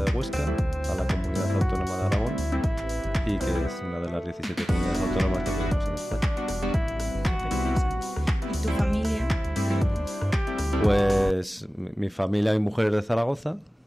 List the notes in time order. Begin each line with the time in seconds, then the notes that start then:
Already playing: G3 C4 B4
0.07 kick, clap, closed hi-hat
0.21 G3 B3 C4 E4, closed hi-hat
0.33 D2 C4 E4 C5, open hi-hat
0.47 G3 A3 C4 E4, closed hi-hat
0.58 D2, kick, closed hi-hat
0.73 closed hi-hat
0.84 open hi-hat
0.98 C2, cross-stick
1.10 E4, kick, clap, closed hi-hat
1.24 D2, closed hi-hat
1.35 G2 G3 A3 C4 E4, open hi-hat
1.50 G3 A3 C4 E4
1.61 F#4, kick, closed hi-hat
1.75 D2, closed hi-hat
1.87 open hi-hat
2.01 G2
2.12 E4, kick, clap, closed hi-hat
2.27 G3 A3 C4 E4, closed hi-hat
2.38 D2, open hi-hat
2.52 G3 A3 C4 E4, closed hi-hat
2.64 A1 C4 E4 G4 B4, kick, closed hi-hat
2.78 clap, closed hi-hat
2.89 open hi-hat
3.04 G1, closed hi-hat
3.15 kick, clap, closed hi-hat
3.29 A1, closed hi-hat
3.40 C2 G3 B3 C4 E4, open hi-hat
3.55 G3 B3 C4 E4
3.66 B3
4.06 A3
4.43 snare
4.57 snare
4.69 E1 G3 B3 D4 F#4, kick, closed hi-hat, crash
4.83 closed hi-hat
4.94 E4, cross-stick, open hi-hat
5.09 D1
5.20 kick, clap, closed hi-hat
5.34 E1, closed hi-hat
5.46 G1 G3 B3 D4 F#4, open hi-hat
5.60 G3 B3 D4 F#4
5.71 D4, kick, closed hi-hat
5.86 E1, closed hi-hat
5.97 open hi-hat
6.11 A1, cross-stick
6.23 D4, kick, clap, closed hi-hat
6.37 G3 B3 D4 F#4, closed hi-hat
6.48 E1, cross-stick, open hi-hat
6.62 G3 B3 D4 F#4
6.74 A1 G3 C4 E4 B4, kick, closed hi-hat
6.88 closed hi-hat
7.00 cross-stick, open hi-hat
7.14 G1
7.25 F#4, kick, clap, closed hi-hat
7.39 A1, closed hi-hat
7.51 C2 G3 B3 C4 E4, open hi-hat
7.65 G3 B3 C4 E4
7.76 kick, closed hi-hat
7.91 A1, closed hi-hat
8.02 open hi-hat
8.16 D2, cross-stick
8.28 kick, clap, closed hi-hat
8.42 G3 B3 C4 E4, closed hi-hat
8.53 D2 E4 C5, open hi-hat
8.67 G3 A3 C4 E4, closed hi-hat
8.79 D2 C4, kick, closed hi-hat
8.93 closed hi-hat
9.04 E4, cross-stick, open hi-hat
9.19 C2
9.30 kick, clap, closed hi-hat
9.44 D2, closed hi-hat
9.56 G2 G3 A3 C4 E4, open hi-hat
9.70 G3 A3 C4 E4
9.81 D4, kick, closed hi-hat
9.96 D2, closed hi-hat
10.07 open hi-hat
10.21 G2, cross-stick
10.33 G4, kick, clap, closed hi-hat
10.47 G3 A3 C4 E4, closed hi-hat
10.58 D2, cross-stick, open hi-hat
10.73 G3 A3 C4 E4, closed hi-hat
10.84 A1 C4 F#4 B4, kick, closed hi-hat
10.98 closed hi-hat
11.10 cross-stick, open hi-hat
11.24 G1